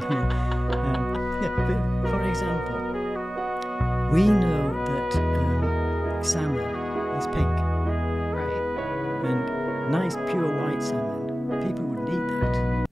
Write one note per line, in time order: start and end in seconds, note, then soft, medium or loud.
0.00 0.19 B1 medium
0.00 5.12 F#3 medium
0.00 0.68 B3 medium
0.00 12.86 B3 medium
0.00 0.65 F#4 medium
0.00 0.69 F#4 medium
0.00 0.65 B4 medium
0.00 1.59 D#5 medium
0.00 8.73 D#5 medium
0.23 1.54 B1 loud
0.68 1.53 B3 medium
0.68 1.16 F#4 medium
0.68 1.54 F#4 medium
0.68 1.54 B4 medium
1.15 1.77 B4 loud
1.58 3.77 B1 medium
1.58 2.00 B3 medium
1.58 2.01 F#4 medium
1.58 2.01 D#5 medium
2.02 2.45 B3 medium
2.02 2.45 F#4 medium
2.02 2.89 A#4 loud
2.02 2.46 D#5 medium
2.47 3.32 B3 medium
2.47 3.33 F#4 medium
2.47 3.33 D#5 medium
2.94 3.17 G#4 medium
3.16 4.26 F#4 medium
3.36 4.21 B3 medium
3.36 4.22 F#4 medium
3.36 4.22 F#5 medium
3.81 5.11 B1 loud
4.26 5.11 B3 medium
4.26 5.11 F#4 medium
4.26 4.74 G#4 medium
4.26 5.11 D#5 medium
4.73 5.61 B4 loud
5.14 7.36 E2 loud
5.14 6.46 B2 medium
5.14 8.72 E3 medium
5.14 5.58 G#3 medium
5.14 5.58 E4 medium
5.14 8.72 G#4 medium
5.14 5.58 D#5 loud
5.60 6.03 G#3 medium
5.60 6.03 E4 medium
5.60 6.20 A#4 loud
5.60 6.04 D#5 medium
6.04 6.90 G#3 medium
6.04 6.91 E4 medium
6.04 6.91 D#5 medium
6.53 6.76 G#4 medium
6.75 7.90 F#4 loud
6.95 7.81 G#3 medium
6.95 7.81 E4 medium
6.95 7.81 F#5 medium
7.39 8.77 E2 loud
7.85 8.71 G#3 medium
7.85 8.72 E4 medium
7.85 8.72 D#5 medium
7.89 8.35 G#4 medium
8.34 9.23 B4 loud
8.76 12.38 C#2 medium
8.76 10.09 G#2 medium
8.76 12.38 C#3 medium
8.76 12.38 G#3 medium
8.76 9.19 B3 medium
8.76 9.20 E4 medium
8.76 12.39 E4 medium
8.76 9.20 C#5 medium
9.21 9.65 B3 medium
9.21 9.65 E4 medium
9.21 10.15 A#4 medium
9.21 9.66 C#5 medium
9.66 10.53 B3 medium
9.66 10.54 E4 medium
9.66 10.54 C#5 medium
10.14 10.36 G#4 medium
10.37 11.19 G#4 medium
10.58 11.45 B3 medium
10.58 11.45 E4 medium
10.58 11.46 E5 medium
11.49 12.37 B3 medium
11.49 12.37 E4 medium
11.49 11.68 G#4 medium
11.49 12.38 D#5 medium
11.98 12.86 B4 loud
12.41 12.86 B1 medium
12.41 12.86 F#3 medium
12.41 12.85 B3 medium
12.41 12.86 D#4 medium
12.41 12.85 F#4 medium
12.41 12.86 D#5 medium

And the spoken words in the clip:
um, yeah, for example, we know that um, salmon is pink, Right? and nice pure white salmon. People wouldn't eat that;